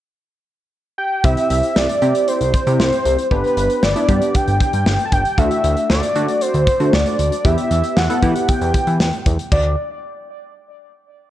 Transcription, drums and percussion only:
1.24 kick loud
1.24 closed hi-hat medium
1.37 closed hi-hat medium
1.50 closed hi-hat medium
1.63 closed hi-hat soft
1.76 snare loud
1.89 closed hi-hat medium
2.02 closed hi-hat medium
2.15 closed hi-hat medium
2.28 closed hi-hat medium
2.41 closed hi-hat soft
2.53 kick medium
2.53 closed hi-hat medium
2.66 closed hi-hat soft
2.79 snare loud
2.92 closed hi-hat soft
3.05 closed hi-hat medium
3.18 closed hi-hat soft
3.31 kick loud
3.31 closed hi-hat medium
3.44 closed hi-hat medium
3.57 closed hi-hat medium
3.70 closed hi-hat soft
3.83 snare loud
3.96 closed hi-hat medium
4.09 kick medium
4.09 closed hi-hat medium
4.22 closed hi-hat medium
4.34 kick medium
4.34 closed hi-hat medium
4.47 closed hi-hat soft
4.60 kick medium
4.60 closed hi-hat medium
4.73 closed hi-hat soft
4.86 snare loud
4.99 closed hi-hat soft
5.12 kick loud
5.12 closed hi-hat medium
5.25 closed hi-hat soft
5.38 kick loud
5.38 closed hi-hat medium
5.51 closed hi-hat medium
5.64 closed hi-hat medium
5.77 closed hi-hat soft
5.90 snare loud
6.03 closed hi-hat medium
6.16 closed hi-hat medium
6.29 closed hi-hat medium
6.41 closed hi-hat medium
6.54 closed hi-hat soft
6.67 kick medium
6.67 closed hi-hat medium
6.80 closed hi-hat soft
6.93 snare loud
7.06 closed hi-hat soft
7.19 closed hi-hat medium
7.32 closed hi-hat soft
7.45 kick loud
7.45 closed hi-hat medium
7.58 closed hi-hat medium
7.71 closed hi-hat medium
7.84 closed hi-hat soft
7.97 snare loud
8.10 closed hi-hat medium
8.22 kick medium
8.22 closed hi-hat medium
8.35 closed hi-hat medium
8.48 kick medium
8.48 closed hi-hat medium
8.61 closed hi-hat soft
8.74 kick medium
8.74 closed hi-hat medium
8.87 closed hi-hat soft
9.00 snare loud
9.13 closed hi-hat soft
9.26 kick loud
9.26 closed hi-hat medium
9.39 closed hi-hat soft
9.52 kick loud
9.52 crash medium

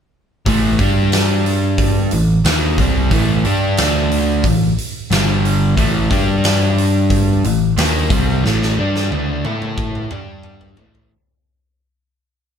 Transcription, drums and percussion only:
0.46 kick loud
0.46 open hi-hat medium
0.79 kick medium
0.79 open hi-hat medium
1.12 snare loud
1.12 open hi-hat medium
1.46 open hi-hat medium
1.78 kick loud
1.78 open hi-hat medium
2.11 open hi-hat medium
2.45 snare loud
2.45 open hi-hat medium
2.78 kick loud
2.78 open hi-hat medium
3.11 kick loud
3.11 open hi-hat medium
3.45 open hi-hat medium
3.77 snare loud
3.77 open hi-hat medium
4.11 open hi-hat medium
4.44 kick medium
4.44 open hi-hat medium
4.78 open hi-hat medium
5.11 snare loud
5.11 open hi-hat medium
5.45 open hi-hat medium
5.77 kick medium
5.77 open hi-hat medium
6.11 kick loud
6.11 open hi-hat medium
6.44 snare loud
6.44 open hi-hat medium
6.78 open hi-hat medium
7.10 kick medium
7.10 open hi-hat medium
7.44 open hi-hat medium
7.77 snare loud
7.77 open hi-hat medium
8.10 kick loud
8.10 open hi-hat medium
8.46 snare medium
8.62 snare medium
8.96 snare medium
9.12 high tom medium
9.45 high tom medium
9.62 mid tom medium
9.78 kick loud
9.95 mid tom medium
10.11 mid tom medium
10.43 mid tom medium
10.61 floor tom medium
10.77 floor tom loud
10.95 floor tom medium

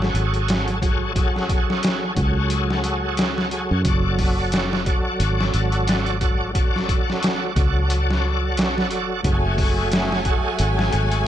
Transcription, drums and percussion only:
0.02 snare medium
0.15 closed hi-hat medium
0.34 closed hi-hat soft
0.48 snare loud
0.48 closed hi-hat medium
0.68 closed hi-hat soft
0.82 kick medium
0.82 closed hi-hat medium
1.16 kick loud
1.16 closed hi-hat medium
1.36 snare soft
1.49 kick medium
1.49 closed hi-hat medium
1.70 snare soft
1.83 snare loud
1.83 closed hi-hat medium
2.17 kick medium
2.17 closed hi-hat medium
2.50 closed hi-hat medium
2.70 snare soft
2.84 closed hi-hat medium
3.17 snare loud
3.17 closed hi-hat medium
3.38 snare soft
3.51 closed hi-hat medium
3.85 kick loud
3.85 closed hi-hat medium
4.19 kick loud
4.19 open hi-hat medium
4.52 snare loud
4.52 closed hi-hat medium
4.73 snare medium
4.86 kick medium
4.86 closed hi-hat medium
5.20 closed hi-hat medium
5.41 snare medium
5.54 closed hi-hat medium
5.72 closed hi-hat soft
5.88 snare loud
5.88 closed hi-hat medium
6.06 closed hi-hat soft
6.21 kick medium
6.21 closed hi-hat medium
6.55 kick loud
6.55 closed hi-hat medium
6.76 snare soft
6.89 kick loud
6.89 closed hi-hat medium
7.10 snare soft
7.23 snare loud
7.23 closed hi-hat medium
7.56 kick medium
7.56 closed hi-hat medium
7.90 closed hi-hat medium
8.11 snare soft
8.57 snare loud
8.57 closed hi-hat medium
8.78 snare medium
8.91 closed hi-hat medium
9.24 kick loud
9.24 closed hi-hat medium
9.58 kick medium
9.58 open hi-hat medium
9.92 snare loud
9.92 closed hi-hat medium
10.12 snare medium
10.25 kick medium
10.25 closed hi-hat medium
10.59 closed hi-hat medium
10.79 snare medium
10.93 closed hi-hat medium
11.12 closed hi-hat soft

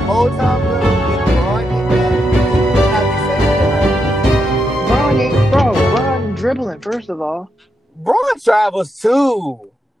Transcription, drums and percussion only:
0.41 taiko medium
0.62 taiko low medium
0.84 taiko loud
1.05 taiko low medium
1.27 taiko loud
1.90 taiko loud
2.11 taiko low medium
2.32 taiko loud
2.53 taiko low medium
2.74 taiko loud
3.38 taiko loud
3.61 taiko low medium
3.82 taiko loud
4.03 taiko low medium
4.24 taiko loud
4.89 taiko medium
5.11 taiko mid medium
5.33 taiko low-mid loud
5.55 taiko low loud
5.76 taiko low loud

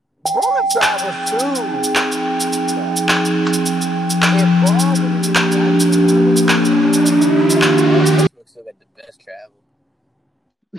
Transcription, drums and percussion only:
0.26 shaker soft
0.42 shaker soft
0.70 shaker medium
0.82 clap medium
0.82 shaker soft
0.98 shaker soft
1.27 shaker medium
1.40 shaker soft
1.55 shaker soft
1.84 shaker medium
1.95 clap medium
1.95 shaker soft
2.12 shaker soft
2.40 shaker medium
2.53 shaker soft
2.68 shaker soft
2.97 shaker medium
3.09 clap loud
3.09 shaker soft
3.25 shaker soft
3.53 shaker medium
3.66 shaker medium
3.82 shaker soft
4.10 shaker medium
4.22 clap loud
4.22 shaker soft
4.39 shaker soft
4.67 shaker medium
4.79 shaker medium
4.95 shaker soft
5.23 shaker medium
5.35 clap loud
5.35 shaker medium
5.52 shaker soft
5.80 shaker medium
5.93 shaker soft
6.09 shaker soft
6.37 shaker medium
6.49 clap medium
6.49 shaker medium
6.65 shaker soft
6.93 shaker medium
7.06 shaker medium
7.22 shaker soft
7.50 shaker medium
7.62 clap loud
7.62 shaker medium
7.78 shaker soft
8.06 shaker medium
8.19 shaker medium

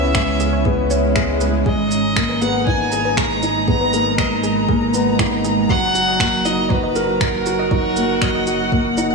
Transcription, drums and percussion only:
0.15 finger snap loud
0.15 kick loud
0.40 shaker medium
0.65 kick loud
0.90 shaker medium
1.16 finger snap medium
1.16 kick loud
1.41 shaker medium
1.66 kick loud
1.91 shaker medium
2.16 finger snap loud
2.16 kick loud
2.42 shaker medium
2.67 kick loud
2.92 shaker medium
3.17 finger snap loud
3.17 kick loud
3.43 shaker medium
3.68 kick loud
3.93 shaker medium
4.18 finger snap loud
4.18 kick loud
4.44 shaker medium
4.69 kick loud
4.94 shaker medium
5.19 finger snap loud
5.19 kick loud
5.44 shaker medium
5.69 kick loud
5.95 shaker medium
6.20 finger snap loud
6.20 kick loud
6.45 shaker medium
6.70 kick loud
6.96 shaker medium
7.21 finger snap loud
7.21 kick loud
7.46 shaker medium
7.71 kick loud
7.96 shaker medium
8.22 finger snap medium
8.22 kick loud
8.47 shaker medium
8.72 kick loud
8.97 shaker medium

